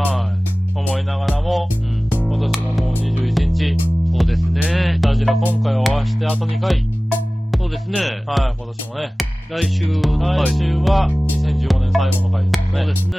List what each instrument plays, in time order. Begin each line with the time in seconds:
Already playing: fingered electric bass F#2
0.05 closed hi-hat
0.46 closed hi-hat
0.87 closed hi-hat
1.28 kick, closed hi-hat
1.70 fingered electric bass A1, closed hi-hat
2.11 fingered electric bass A1, kick, closed hi-hat
2.53 finger snap, closed hi-hat
2.78 kick
2.95 closed hi-hat
3.37 fingered electric bass E2, kick
3.79 closed hi-hat
4.20 kick
4.62 closed hi-hat
5.04 fingered electric bass A2, kick
5.28 low woodblock
5.45 closed hi-hat
5.86 finger snap, kick
6.29 closed hi-hat
6.70 kick
7.12 closed hi-hat, low woodblock
7.54 kick
7.95 closed hi-hat
8.37 kick
8.79 closed hi-hat
9.20 finger snap, kick
9.61 fingered electric bass F#2, closed hi-hat
10.04 fingered electric bass D2, kick
10.45 closed hi-hat
10.87 kick
11.29 closed hi-hat
11.70 fingered electric bass F#2, kick
11.95 low woodblock
12.12 closed hi-hat
12.54 finger snap, kick
12.96 closed hi-hat